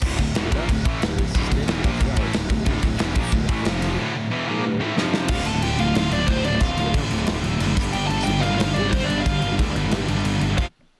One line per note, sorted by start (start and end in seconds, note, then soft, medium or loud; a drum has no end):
0.02 0.18 D1 loud
0.02 0.18 D2 medium
0.02 0.18 A2 loud
0.02 0.19 D3 loud
0.02 kick loud
0.02 crash loud
0.19 0.34 D1 medium
0.19 0.32 D2 medium
0.19 0.33 A2 medium
0.19 kick medium
0.19 ride medium
0.35 0.51 E1 medium
0.35 0.51 E2 medium
0.35 0.51 B2 medium
0.35 0.51 E3 loud
0.35 snare loud
0.35 ride loud
0.51 0.67 A#1 medium
0.51 0.67 A#2 medium
0.51 0.68 F3 loud
0.51 0.68 A#3 loud
0.51 kick loud
0.51 ride medium
0.68 0.84 D1 medium
0.68 0.82 D2 medium
0.68 0.81 A2 medium
0.68 kick loud
0.68 ride loud
0.85 1.00 A1 loud
0.85 1.00 A2 medium
0.85 1.01 E3 medium
0.85 1.02 A3 loud
0.85 kick loud
0.85 ride medium
1.01 1.17 D1 medium
1.01 1.15 D2 medium
1.01 1.15 A2 medium
1.01 snare loud
1.01 ride loud
1.11 snare soft
1.18 1.34 D1 medium
1.18 1.31 D2 medium
1.18 1.32 A2 medium
1.18 kick medium
1.18 ride medium
1.35 1.50 D1 loud
1.35 1.51 D2 medium
1.35 1.51 A2 medium
1.35 1.51 D3 loud
1.35 kick loud
1.35 ride loud
1.52 1.67 D1 medium
1.52 1.65 D2 medium
1.52 1.65 A2 medium
1.52 kick medium
1.52 ride medium
1.61 snare soft
1.67 1.83 E1 loud
1.67 1.84 E2 loud
1.67 1.84 B2 loud
1.67 1.84 E3 loud
1.67 snare loud
1.67 ride loud
1.84 2.00 A#1 medium
1.84 2.00 A#2 loud
1.84 2.00 F3 loud
1.84 2.00 A#3 loud
1.84 kick loud
1.84 ride medium
2.00 2.16 D1 medium
2.00 2.14 D2 medium
2.00 2.14 A2 medium
2.00 kick medium
2.00 ride loud
2.17 2.32 A1 loud
2.17 2.33 A2 medium
2.17 2.33 E3 medium
2.17 2.34 A3 loud
2.17 kick loud
2.17 ride medium
2.33 2.48 D1 medium
2.33 2.47 D2 medium
2.33 2.47 A2 medium
2.33 snare loud
2.33 ride loud
2.50 2.65 D1 medium
2.50 2.63 D2 medium
2.50 2.64 A2 medium
2.50 kick medium
2.50 ride medium
2.66 2.82 D1 loud
2.66 2.83 D2 medium
2.66 2.83 A2 loud
2.66 2.83 D3 loud
2.66 kick loud
2.66 ride loud
2.83 2.98 D1 medium
2.83 2.97 D2 medium
2.83 2.97 A2 medium
2.83 kick medium
2.83 ride medium
2.99 3.15 E1 medium
2.99 3.15 E2 medium
2.99 3.16 B2 loud
2.99 3.16 E3 loud
2.99 snare loud
2.99 ride loud
3.15 3.32 A#1 loud
3.15 3.32 A#2 loud
3.15 3.32 F3 loud
3.15 3.33 A#3 loud
3.15 kick loud
3.15 ride medium
3.32 3.48 D1 medium
3.32 3.46 D2 medium
3.32 3.46 A2 medium
3.32 kick loud
3.32 ride loud
3.49 3.64 A1 loud
3.49 3.65 A2 medium
3.49 3.65 E3 loud
3.49 3.65 A3 medium
3.49 kick loud
3.49 ride medium
3.65 3.96 F1 loud
3.65 3.97 F2 loud
3.65 3.98 C3 loud
3.65 3.98 F3 loud
3.65 snare loud
3.65 ride loud
3.75 snare soft
3.82 ride medium
3.98 4.13 D2 medium
3.98 4.13 A2 loud
3.98 4.15 D3 loud
4.14 4.28 D2 medium
4.14 4.28 A2 medium
4.31 4.47 E2 medium
4.31 4.47 B2 medium
4.31 4.48 E3 loud
4.47 4.63 A#2 loud
4.47 4.64 F3 loud
4.47 4.64 A#3 loud
4.65 4.78 D2 medium
4.65 4.78 A2 medium
4.81 4.96 A2 medium
4.81 4.97 E3 medium
4.81 4.97 A3 medium
4.97 5.29 F2 loud
4.97 5.29 C3 loud
4.97 5.30 F3 loud
4.97 snare medium
5.14 snare loud
5.28 5.44 D1 loud
5.28 5.45 D2 loud
5.28 5.44 A2 medium
5.28 5.46 D3 loud
5.28 5.46 F4 medium
5.28 5.47 F5 loud
5.28 kick loud
5.28 crash loud
5.28 crash medium
5.45 5.60 D1 medium
5.45 5.52 D2 medium
5.45 5.52 A2 medium
5.45 5.64 A4 medium
5.45 5.63 A5 loud
5.45 crash medium
5.53 5.61 D2 medium
5.53 5.62 A2 medium
5.62 5.77 D1 loud
5.62 5.78 D2 medium
5.62 5.78 A2 medium
5.62 5.81 G4 medium
5.62 5.80 G5 loud
5.62 crash medium
5.78 5.93 D1 medium
5.78 5.86 D2 medium
5.78 5.85 A2 medium
5.78 5.95 F4 medium
5.78 5.93 F5 loud
5.78 crash medium
5.87 5.94 D2 medium
5.87 5.94 A2 loud
5.94 6.09 D1 loud
5.94 6.02 D2 medium
5.94 6.01 A2 medium
5.94 6.14 F4 medium
5.94 6.13 F5 loud
5.94 snare loud
5.94 crash medium
6.03 6.08 D2 medium
6.03 6.08 A2 medium
6.09 6.26 D1 medium
6.09 6.18 D2 medium
6.09 6.17 A2 medium
6.09 6.27 D3 medium
6.09 6.29 D5 medium
6.09 crash medium
6.14 6.26 D2 medium
6.14 6.30 D4 medium
6.19 6.26 D2 medium
6.19 6.26 A2 medium
6.27 6.43 D1 loud
6.27 6.35 D2 medium
6.27 6.35 A2 loud
6.27 6.62 D3 medium
6.27 6.45 C4 medium
6.27 6.43 C5 medium
6.27 kick medium
6.27 crash medium
6.36 6.43 D2 medium
6.36 6.43 A2 medium
6.44 6.59 D1 medium
6.44 6.51 D2 medium
6.44 6.51 A2 medium
6.44 6.61 D4 medium
6.44 6.61 D5 medium
6.44 crash medium
6.53 6.60 D2 medium
6.53 6.61 A2 medium
6.60 6.76 D1 loud
6.60 6.76 D2 medium
6.60 6.76 A2 medium
6.60 7.42 D3 loud
6.60 6.92 F4 medium
6.60 6.92 F5 medium
6.60 kick medium
6.60 crash medium
6.77 6.92 D1 medium
6.77 6.85 D2 medium
6.77 6.85 A2 medium
6.77 crash medium
6.86 6.93 D2 medium
6.86 6.93 A2 medium
6.94 7.09 A1 medium
6.94 7.09 D2 medium
6.94 7.09 A2 loud
6.94 kick medium
6.94 crash medium
7.11 7.25 D1 medium
7.11 7.19 D2 medium
7.11 7.18 A2 loud
7.11 crash medium
7.20 7.26 D2 medium
7.20 7.27 A2 medium
7.27 7.42 D1 loud
7.27 7.34 D2 medium
7.27 7.34 A2 medium
7.27 snare loud
7.27 crash medium
7.36 7.43 D2 medium
7.36 7.43 A2 medium
7.43 7.58 D1 medium
7.43 7.51 D2 medium
7.43 7.51 A2 medium
7.43 7.59 D3 medium
7.43 crash medium
7.52 7.59 D2 medium
7.52 7.60 A2 medium
7.59 7.74 F#1 medium
7.59 7.68 D2 medium
7.59 7.68 A2 medium
7.59 7.77 D3 loud
7.59 crash medium
7.69 7.76 D2 medium
7.69 7.77 A2 medium
7.77 7.91 G1 medium
7.77 7.84 G2 medium
7.77 7.84 D3 loud
7.77 7.85 G3 loud
7.77 kick loud
7.77 crash loud
7.85 7.91 G2 medium
7.85 7.91 D3 medium
7.92 8.08 G1 loud
7.92 8.08 G2 medium
7.92 8.08 D3 medium
7.92 8.09 G4 loud
7.92 8.06 G5 loud
7.92 crash medium
8.07 8.24 G1 medium
8.07 8.17 G2 medium
8.07 8.16 D3 medium
8.07 8.23 A5 loud
8.07 crash medium
8.11 8.24 A4 medium
8.17 8.25 G2 medium
8.17 8.24 D3 medium
8.24 8.41 G1 medium
8.24 8.41 G2 medium
8.24 8.41 D3 medium
8.24 8.41 G4 medium
8.24 8.40 G5 loud
8.24 crash medium
8.40 8.58 G1 medium
8.40 8.50 G2 medium
8.40 8.49 D3 medium
8.40 8.54 F4 medium
8.40 8.54 F5 loud
8.40 crash medium
8.50 8.58 G2 medium
8.50 8.58 D3 medium
8.55 8.73 G1 medium
8.55 8.73 F4 medium
8.55 8.74 F5 loud
8.59 8.67 G2 medium
8.59 8.66 D3 medium
8.59 8.74 G3 medium
8.59 snare loud
8.59 crash medium
8.68 8.76 G2 medium
8.68 8.75 D3 medium
8.73 8.90 G1 loud
8.73 8.83 G2 medium
8.73 8.82 D3 medium
8.73 9.08 G3 medium
8.73 8.91 D4 medium
8.73 8.91 D5 medium
8.73 crash medium
8.84 8.91 G2 medium
8.84 8.92 D3 medium
8.89 9.00 G2 medium
8.89 9.06 C4 medium
8.89 9.08 C5 medium
8.93 9.07 G1 medium
8.93 8.99 D3 medium
8.93 kick medium
8.93 crash medium
9.01 9.08 G2 medium
9.01 9.08 D3 medium
9.01 9.20 D5 medium
9.07 9.23 G1 medium
9.07 9.16 G2 medium
9.07 9.16 D3 medium
9.07 9.23 D4 medium
9.07 crash medium
9.12 9.92 G3 loud
9.17 9.25 G2 medium
9.17 9.25 D3 medium
9.21 9.54 F4 medium
9.21 9.54 F5 medium
9.26 9.40 G1 loud
9.26 9.41 G2 medium
9.26 9.41 D3 medium
9.26 kick medium
9.26 crash medium
9.42 9.56 G1 loud
9.42 9.51 G2 medium
9.42 9.51 D3 medium
9.42 crash medium
9.52 9.58 G2 medium
9.52 9.58 D3 medium
9.59 9.73 D2 medium
9.59 9.74 G2 medium
9.59 9.74 D3 medium
9.59 kick loud
9.59 crash medium
9.76 9.90 G1 medium
9.76 9.84 G2 medium
9.76 9.84 D3 medium
9.76 crash medium
9.85 9.92 G2 medium
9.85 9.92 D3 medium
9.91 10.06 G1 medium
9.91 10.00 G2 medium
9.91 10.01 D3 loud
9.91 10.06 G3 medium
9.91 snare loud
9.91 crash medium
10.02 10.08 G2 medium
10.02 10.07 D3 medium
10.07 10.23 G1 loud
10.07 10.15 G2 medium
10.07 10.15 D3 medium
10.07 10.39 G3 medium
10.07 crash medium
10.16 10.24 G2 medium
10.16 10.24 D3 medium
10.24 10.39 G1 loud
10.24 10.32 G2 medium
10.24 10.32 D3 loud
10.24 crash medium
10.33 10.40 G2 medium
10.33 10.39 D3 medium
10.40 10.55 G1 medium
10.40 10.48 G2 medium
10.40 10.49 D3 medium
10.40 crash medium
10.50 10.57 G2 medium
10.50 10.58 D3 loud
10.57 10.70 F1 medium
10.57 10.70 F2 medium
10.57 10.70 C3 medium
10.57 10.70 F3 loud
10.57 10.70 F4 medium
10.57 10.70 F5 loud
10.57 kick loud
10.57 crash medium